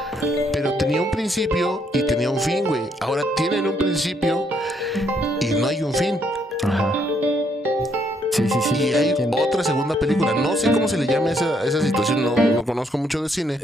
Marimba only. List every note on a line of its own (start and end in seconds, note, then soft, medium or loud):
0.00 0.12 G5 medium
0.22 0.41 A4 soft
0.37 0.55 D5 medium
0.80 0.98 C5 medium
1.37 1.55 A4 medium
1.65 1.84 G5 medium
1.94 2.12 A4 soft
2.08 2.27 D5 medium
2.51 2.69 C5 medium
3.08 3.27 A4 soft
3.37 3.55 G5 medium
3.65 3.84 A#4 soft
3.79 3.98 D5 medium
4.23 4.41 C5 medium
4.52 4.70 G5 medium
4.80 4.98 A#4 medium
5.09 5.27 G5 medium
5.37 5.55 A#4 soft
5.52 5.70 D5 medium
5.94 6.12 C5 medium
6.23 6.41 G5 medium
6.51 6.70 A#4 medium
6.79 6.98 G5 medium
7.08 7.27 A4 medium
7.23 7.41 D5 medium
7.65 7.84 C5 medium
7.93 8.12 G5 medium
8.22 8.41 A4 medium
8.51 8.70 G5 medium
8.79 8.98 A4 medium
8.94 9.12 D5 medium
9.37 9.55 C5 medium
9.66 9.84 G5 medium
9.94 10.12 A4 medium
10.23 10.41 G5 medium
10.52 10.70 A#4 medium
10.66 10.84 D5 medium
11.09 11.27 C5 medium
11.37 11.55 G5 medium
11.66 11.84 A#4 medium
11.94 12.13 G5 medium
12.23 12.41 A#4 medium
12.37 12.55 D5 medium